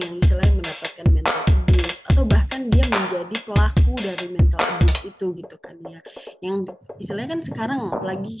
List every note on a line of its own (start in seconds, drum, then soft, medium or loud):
0.01 closed hi-hat medium
0.22 kick medium
0.22 closed hi-hat medium
0.43 kick loud
0.43 closed hi-hat medium
0.64 open hi-hat medium
0.85 closed hi-hat medium
1.06 kick medium
1.27 clap loud
1.27 closed hi-hat medium
1.47 kick loud
1.47 closed hi-hat medium
1.68 kick medium
1.68 closed hi-hat soft
1.73 closed hi-hat medium
1.79 closed hi-hat medium
1.84 closed hi-hat medium
1.89 closed hi-hat medium
2.10 kick loud
2.10 closed hi-hat medium
2.31 kick medium
2.31 closed hi-hat medium
2.51 closed hi-hat medium
2.73 kick medium
2.73 closed hi-hat soft
2.83 closed hi-hat medium
2.93 clap loud
2.93 closed hi-hat medium
3.35 closed hi-hat medium
3.56 kick medium
3.56 closed hi-hat medium
3.77 kick loud
3.77 closed hi-hat medium
3.97 open hi-hat medium
4.18 closed hi-hat medium
4.39 kick medium
4.60 clap loud
4.60 closed hi-hat medium
4.81 kick medium
4.81 closed hi-hat soft
4.88 closed hi-hat medium
4.95 closed hi-hat medium
5.43 closed hi-hat medium
5.64 closed hi-hat medium
5.85 closed hi-hat medium
6.06 closed hi-hat soft
6.16 closed hi-hat medium
6.27 closed hi-hat medium
6.68 closed hi-hat medium
6.89 closed hi-hat medium
7.10 closed hi-hat medium
7.51 closed hi-hat medium
7.93 clap loud
7.93 closed hi-hat medium
8.14 closed hi-hat medium